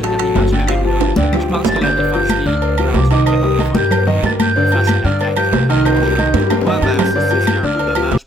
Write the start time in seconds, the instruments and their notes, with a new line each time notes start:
Already playing: upright bass A1
0.03 grand piano F#3 F#4 A4, flute A5, high bongo, high conga, high timbale, long guiro
0.19 grand piano F#3 F#4 A4, high bongo, high conga, high timbale, claves
0.35 upright bass G1, high bongo, low bongo, high conga, low timbale, short guiro
0.52 grand piano D3 D4 D5, flute G5, high bongo, high conga, short guiro
0.67 grand piano F3 F4 G4, flute F5, high bongo, high conga, high timbale, long guiro, claves
0.84 grand piano F3 F4 G4, flute A5, high bongo, high conga
1.00 high bongo, high conga, high timbale, short guiro
1.16 upright bass D2, grand piano D3 D4 D5, flute G5, high conga, short guiro
1.23 high timbale
1.33 grand piano F3 F4 G4, high bongo, high conga, low conga, high timbale, long guiro, claves
1.49 grand piano F3 F4 G4, high bongo, high conga, low conga
1.54 low timbale
1.65 upright bass G1, flute A6, high bongo, low bongo, high conga, low timbale, short guiro
1.76 low timbale
1.81 grand piano D3 D4 D5, flute G6, high bongo, high conga, short guiro, claves
1.87 low timbale
1.97 grand piano D3 D4 D5, cowbell, long guiro
2.14 grand piano F3 F4 G4, flute G6, high conga, low agogo
2.29 cowbell, high conga, low timbale, low agogo, short guiro, claves
2.46 upright bass D2, grand piano D3 D4 D5, flute F6, cowbell, high conga, short guiro
2.62 cowbell, high conga, low agogo, long guiro
2.78 grand piano F3 F4 G4, high conga, low agogo, claves
2.94 upright bass C2, flute D6, cowbell, high conga, low timbale, short guiro
3.11 grand piano D#3 D#4 D#5, flute D6, cowbell, low agogo, short guiro
3.26 flute D#6, cowbell, low agogo, long guiro, claves
3.43 grand piano G3 G4 A#4, high conga
3.58 grand piano D#3 D#4 D#5, cowbell, high conga, low timbale, low agogo, short guiro
3.74 upright bass G2, grand piano G3 G4 A#4, flute G6, high conga, short guiro
3.91 cowbell, high conga, low conga, low agogo, long guiro, claves
4.07 grand piano D#3 D#4 D#5, high conga, low conga
4.23 upright bass G2, grand piano G3 G4 A#4, flute A6, cowbell, high conga, low timbale, low agogo, short guiro
4.40 flute G6, high conga, low agogo, short guiro, claves
4.56 grand piano D3 D4 D5, cowbell, high conga, long guiro
4.72 grand piano F3 F4 G4, high conga, low agogo
4.87 cowbell, high conga, low timbale, low agogo, short guiro, claves
5.04 upright bass G2, grand piano D3 D4 D5, flute F6, cowbell, high conga, short guiro
5.21 flute A6, cowbell, high conga, low agogo, long guiro
5.36 grand piano F3 F4 G4, flute G6, high conga, low agogo, claves
5.53 upright bass C2, cowbell, high conga, low timbale, short guiro
5.69 grand piano D#3 D#4 D#5, flute F6, cowbell, low agogo, short guiro
5.85 flute G6, cowbell, high bongo, high conga, low agogo, long guiro, claves
5.97 high bongo
6.01 grand piano G3 G4 A#4, high conga
6.07 high bongo
6.18 grand piano D#3 D#4 D#5, cowbell, high conga, low timbale, low agogo, short guiro
6.34 upright bass G2, grand piano G3 G4 A#4, high conga, high timbale, short guiro
6.40 high bongo
6.50 cowbell, low bongo, high conga, high timbale, low agogo, long guiro, claves
6.61 low bongo
6.66 grand piano D#3 D#4 D#5, low conga, low timbale
6.72 low bongo
6.82 upright bass G2, grand piano G3 G4 A#4, flute A6, cowbell, low bongo, low agogo, short guiro
6.94 low bongo
6.99 flute G6, low conga, low timbale, low agogo, short guiro, claves
7.04 low bongo
7.15 grand piano D3 D4 D5, cowbell, high conga, long guiro
7.31 grand piano F3 F4 G4, high conga, low agogo
7.47 cowbell, high conga, low timbale, low agogo, short guiro, claves
7.63 upright bass D2, grand piano D3 D4 D5, flute F6, cowbell, high conga, short guiro
7.79 cowbell, high conga, low agogo, long guiro
7.95 grand piano F3 F4 G4, high conga, low agogo, claves
8.12 upright bass C2, flute D6, cowbell, high conga, low timbale, short guiro